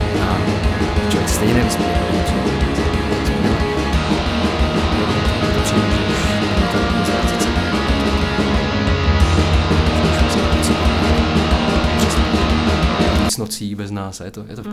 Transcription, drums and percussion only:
0.14 snare loud
0.22 kick medium
0.30 kick medium
0.30 open hi-hat medium
0.47 snare loud
0.63 kick loud
0.63 open hi-hat medium
0.81 snare loud
0.88 kick medium
0.96 kick loud
0.96 open hi-hat medium
1.13 snare loud
1.29 kick loud
1.29 open hi-hat medium
1.47 snare loud
1.54 kick medium
1.62 kick medium
1.62 open hi-hat medium
1.79 snare loud
1.95 kick loud
1.95 open hi-hat medium
2.13 snare loud
2.20 kick medium
2.28 kick loud
2.28 open hi-hat medium
2.45 snare loud
2.61 kick loud
2.61 open hi-hat medium
2.78 snare loud
2.85 kick medium
2.94 kick medium
2.94 open hi-hat medium
3.11 snare loud
3.27 kick loud
3.27 open hi-hat medium
3.44 snare loud
3.52 kick medium
3.60 kick loud
3.60 open hi-hat medium
3.77 snare loud
3.93 kick loud
3.93 crash loud
4.10 snare loud
4.18 kick medium
4.26 kick medium
4.26 open hi-hat medium
4.43 snare loud
4.59 kick loud
4.59 open hi-hat medium
4.76 snare loud
4.84 kick medium
4.92 kick medium
4.92 open hi-hat medium
5.09 snare loud
5.25 kick loud
5.25 open hi-hat medium
5.43 snare loud
5.50 kick medium
5.58 kick loud
5.58 open hi-hat medium
5.76 snare loud
5.91 kick loud
5.91 open hi-hat medium
6.09 snare loud
6.16 kick medium
6.24 kick medium
6.24 open hi-hat medium
6.42 snare loud
6.57 kick loud
6.57 open hi-hat medium
6.75 snare loud
6.82 kick medium
6.90 kick loud
6.90 open hi-hat medium
7.08 snare loud
7.23 kick loud
7.23 open hi-hat medium
7.40 snare loud
7.47 kick medium
7.56 kick loud
7.56 open hi-hat medium
7.73 snare loud
7.88 kick loud
7.88 open hi-hat medium
8.06 snare loud
8.13 kick medium
8.21 kick medium
8.21 open hi-hat medium
8.38 snare loud
8.54 kick loud
8.54 snare medium
8.87 kick loud
8.87 mid tom medium
9.03 floor tom medium
9.20 kick loud
9.20 crash loud
9.20 crash medium
9.38 snare loud
9.53 kick loud
9.53 crash medium
9.71 snare loud
9.78 kick medium
9.86 kick loud
9.86 crash medium
10.03 snare loud
10.19 kick loud
10.19 crash medium
10.36 snare loud
10.44 kick loud
10.52 kick loud
10.52 crash medium
10.69 snare loud
10.85 kick loud
10.85 crash medium
11.02 snare loud
11.10 kick medium
11.17 kick loud
11.17 crash medium
11.35 snare loud
11.51 kick loud
11.51 crash medium
11.68 snare loud
11.76 kick medium
11.84 kick loud
11.84 crash medium
12.01 snare loud
12.16 kick loud
12.16 crash medium
12.34 snare loud
12.41 kick loud
12.50 kick loud
12.50 crash medium
12.67 snare loud
12.83 kick loud
12.83 crash medium
13.00 snare loud
13.07 kick medium
13.15 kick loud
13.15 crash medium

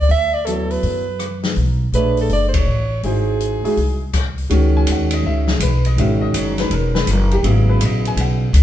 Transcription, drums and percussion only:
0.09 open hi-hat soft
0.47 closed hi-hat medium
0.71 open hi-hat soft
0.83 open hi-hat soft
1.19 cross-stick medium
1.19 closed hi-hat medium
1.43 snare medium
1.43 open hi-hat soft
1.56 open hi-hat soft
1.93 closed hi-hat medium
2.17 open hi-hat soft
2.29 open hi-hat soft
2.54 kick medium
2.54 ride medium
3.03 open hi-hat soft
3.40 closed hi-hat soft
3.65 open hi-hat soft
3.77 open hi-hat soft
4.13 kick medium
4.13 cross-stick medium
4.13 closed hi-hat medium
4.13 crash medium
4.38 open hi-hat soft
4.50 ride medium
4.87 hi-hat pedal medium
4.87 ride medium
5.11 ride medium
5.47 snare medium
5.60 hi-hat pedal medium
5.60 ride medium
5.85 ride soft
5.98 ride medium
6.34 hi-hat pedal medium
6.34 ride medium
6.58 snare soft
6.58 ride soft
6.71 ride medium
6.95 snare medium
7.07 hi-hat pedal medium
7.07 ride medium
7.31 ride soft
7.44 ride medium
7.81 hi-hat pedal medium
7.81 ride medium
8.05 ride soft
8.17 ride medium
8.54 hi-hat pedal medium
8.54 ride medium

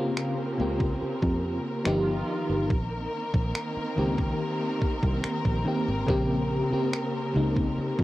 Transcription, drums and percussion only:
0.17 finger snap loud
0.80 kick medium
1.22 kick medium
1.86 finger snap loud
2.70 kick loud
3.34 kick medium
3.55 finger snap loud
4.18 kick medium
4.82 kick medium
5.03 kick medium
5.24 finger snap loud
5.45 kick medium
6.08 kick loud
6.93 finger snap loud
7.56 kick medium
7.99 kick medium

